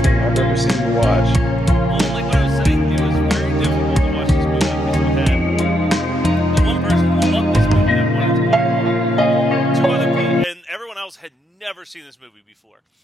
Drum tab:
HH |x-x-x-x-x-x-x-x-|x-x-x-x-x-x-x-x-|x-x-x-x-x-x-x-x-|----------------|
SD |----o-------o---|----o-------o---|----o-------o---|----------------|
T2 |----------------|----------------|--------------o-|----------------|
FT |----------------|----------------|---------------o|----------------|
BD |o-------o-o---o-|o-------o-o-----|o-------o-------|----------------|